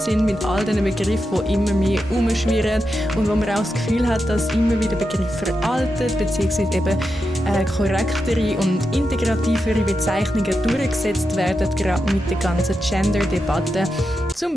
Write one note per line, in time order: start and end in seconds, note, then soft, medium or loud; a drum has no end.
0.00 1.31 D#3 medium
0.00 1.31 C#4 medium
0.00 1.31 F#4 medium
0.00 0.40 D#5 medium
0.09 kick loud
0.09 cabasa soft
0.28 low conga medium
0.28 cabasa soft
0.41 0.56 A#1 medium
0.41 0.58 F#4 loud
0.41 open hi-hat medium
0.41 cabasa medium
0.59 clap medium
0.59 high bongo soft
0.59 high conga medium
0.59 cabasa soft
0.73 0.90 D#4 medium
0.73 kick loud
0.73 cabasa soft
0.90 mid tom medium
0.90 cabasa soft
1.03 1.19 D#2 medium
1.03 1.34 D#4 medium
1.03 open hi-hat medium
1.03 cabasa medium
1.22 cabasa soft
1.35 2.95 C#2 loud
1.35 6.37 D#3 medium
1.35 6.37 A#3 medium
1.35 1.84 D#4 loud
1.35 6.37 F4 medium
1.35 kick medium
1.35 high bongo medium
1.35 cabasa soft
1.54 high bongo medium
1.54 low conga medium
1.54 cabasa soft
1.67 open hi-hat medium
1.67 cabasa medium
1.85 2.15 C#4 medium
1.85 mid tom medium
1.85 high bongo medium
1.85 cabasa soft
1.99 kick medium
1.99 clap medium
1.99 cabasa soft
2.16 2.46 F4 medium
2.16 cabasa soft
2.30 open hi-hat medium
2.30 cabasa medium
2.48 2.61 C#5 loud
2.48 cabasa soft
2.62 kick loud
2.62 cabasa soft
2.80 cabasa soft
2.93 3.21 A#1 medium
2.93 3.11 D#4 medium
2.93 open hi-hat medium
2.93 cabasa medium
3.11 clap medium
3.11 high conga medium
3.11 cabasa soft
3.25 3.40 C#2 medium
3.25 3.42 D#4 medium
3.25 kick loud
3.25 cabasa soft
3.43 cabasa soft
3.56 3.67 F4 medium
3.56 open hi-hat medium
3.56 high conga medium
3.56 cabasa medium
3.74 mid tom medium
3.74 high bongo soft
3.74 cabasa soft
3.88 4.84 C#2 loud
3.88 3.98 A#4 loud
3.88 kick loud
3.88 high bongo soft
3.88 cabasa soft
4.06 mid tom medium
4.06 high bongo medium
4.06 low conga medium
4.06 cabasa soft
4.19 open hi-hat medium
4.19 cabasa medium
4.37 4.51 D#4 medium
4.37 high bongo medium
4.37 high conga medium
4.37 cabasa soft
4.51 kick loud
4.51 clap medium
4.51 cabasa soft
4.69 4.77 A#4 medium
4.69 low conga medium
4.69 cabasa soft
4.82 4.98 G#1 medium
4.82 open hi-hat medium
4.82 high conga medium
4.82 cabasa medium
5.01 5.45 D#5 loud
5.01 cabasa soft
5.14 kick loud
5.14 swell medium
5.14 cabasa soft
5.32 high conga medium
5.32 low conga medium
5.32 cabasa soft
5.45 5.61 G#1 medium
5.45 5.63 F4 loud
5.45 open hi-hat medium
5.45 cabasa medium
5.64 clap medium
5.64 high bongo medium
5.64 high conga medium
5.64 cabasa soft
5.78 5.95 D#4 medium
5.78 kick loud
5.78 cabasa soft
5.95 mid tom medium
5.95 cabasa soft
6.09 6.37 G#1 medium
6.09 6.40 D#4 medium
6.09 open hi-hat medium
6.09 cabasa medium
6.28 cabasa soft
6.40 8.00 D#2 loud
6.40 14.32 D#3 medium
6.40 8.91 C#4 medium
6.40 6.89 D#4 loud
6.40 11.42 F#4 medium
6.40 kick loud
6.40 mid tom medium
6.40 high bongo soft
6.40 cabasa soft
6.58 high bongo medium
6.58 low conga medium
6.58 cabasa soft
6.72 open hi-hat medium
6.72 cabasa medium
6.90 7.20 C#4 medium
6.90 mid tom medium
6.90 high bongo medium
6.90 low conga medium
6.90 cabasa soft
7.03 kick loud
7.03 clap medium
7.03 cabasa soft
7.22 7.52 F#4 medium
7.22 cabasa soft
7.35 mid tom medium
7.35 open hi-hat medium
7.35 cabasa medium
7.54 7.67 C#5 loud
7.54 low conga loud
7.54 cabasa soft
7.67 kick loud
7.67 high conga medium
7.67 cabasa soft
7.85 mid tom medium
7.85 cabasa soft
7.98 8.26 C#2 medium
7.98 8.16 D#4 medium
7.98 open hi-hat medium
7.98 cabasa medium
8.17 clap medium
8.17 cabasa soft
8.30 8.45 D#2 medium
8.30 8.48 D#4 medium
8.30 kick loud
8.30 mid tom medium
8.30 cabasa soft
8.49 cabasa soft
8.61 8.73 F#4 medium
8.61 open hi-hat loud
8.61 high conga soft
8.61 cabasa medium
8.80 mid tom medium
8.80 high bongo medium
8.80 cabasa soft
8.92 9.90 D#2 loud
8.92 11.43 D#4 medium
8.92 9.04 A#4 medium
8.92 kick loud
8.92 high bongo soft
8.92 cabasa soft
9.12 high bongo medium
9.12 cabasa soft
9.25 mid tom medium
9.25 open hi-hat medium
9.25 cabasa medium
9.43 9.56 D#4 medium
9.43 high bongo medium
9.43 cabasa soft
9.57 kick loud
9.57 clap medium
9.57 cabasa soft
9.75 9.83 A#4 loud
9.75 mid tom medium
9.75 cabasa soft
9.88 10.04 A#1 medium
9.88 open hi-hat loud
9.88 cabasa medium
10.06 10.50 D#5 loud
10.06 low conga loud
10.06 cabasa soft
10.20 kick loud
10.20 mid tom medium
10.20 cabasa soft
10.37 high conga medium
10.37 cabasa soft
10.51 10.66 A#1 medium
10.51 10.69 F#4 loud
10.51 open hi-hat medium
10.51 cabasa medium
10.69 clap medium
10.69 mid tom medium
10.69 high bongo medium
10.69 high conga medium
10.69 cabasa soft
10.83 11.00 D#4 medium
10.83 kick loud
10.83 cabasa soft
11.02 cabasa soft
11.14 11.29 D#2 medium
11.14 11.45 D#4 medium
11.14 mid tom medium
11.14 open hi-hat medium
11.14 high bongo soft
11.14 high conga soft
11.14 cabasa medium
11.33 high conga medium
11.33 cabasa soft
11.46 13.05 C#2 loud
11.46 13.96 A#3 medium
11.46 11.94 D#4 loud
11.46 14.32 F4 medium
11.46 kick loud
11.46 high bongo soft
11.46 cabasa soft
11.64 mid tom medium
11.64 high bongo medium
11.64 low conga medium
11.64 cabasa soft
11.78 open hi-hat medium
11.78 cabasa medium
11.95 12.26 C#4 medium
11.95 high bongo medium
11.95 low conga medium
11.95 cabasa soft
12.09 kick loud
12.09 clap medium
12.09 mid tom medium
12.09 cabasa soft
12.27 12.57 F4 loud
12.27 cabasa soft
12.41 open hi-hat medium
12.41 cabasa medium
12.58 12.71 C#5 loud
12.58 mid tom medium
12.58 low conga loud
12.58 cabasa soft
12.73 kick loud
12.73 high conga medium
12.73 cabasa soft
12.91 cabasa soft
13.03 13.31 A#1 medium
13.03 13.21 D#4 medium
13.03 mid tom medium
13.03 open hi-hat medium
13.03 cabasa medium
13.22 clap medium
13.22 cabasa soft
13.35 13.51 C#2 medium
13.35 13.53 D#4 medium
13.35 kick loud
13.35 cabasa soft
13.53 mid tom medium
13.53 cabasa soft
13.67 13.78 F4 medium
13.67 open hi-hat medium
13.67 high conga soft
13.67 cabasa medium
13.84 high bongo soft
13.84 cabasa soft
13.98 14.32 C#2 loud
13.98 14.32 G#3 medium
13.98 14.09 A#4 loud
13.98 kick loud
13.98 mid tom medium
13.98 high bongo medium
13.98 cabasa soft
14.17 high bongo medium
14.17 cabasa soft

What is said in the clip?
sind mit all diesen Begriffen, die immer mehr umschwirren und wo man auch das Gefühl hat, dass immer wieder Begriffe veraltet, beziehungsweise eben äh, korrektere und integrativere Bezeichnungen durchgesetzt werden, gerade mit der ganzen Gender-Debatte. Zum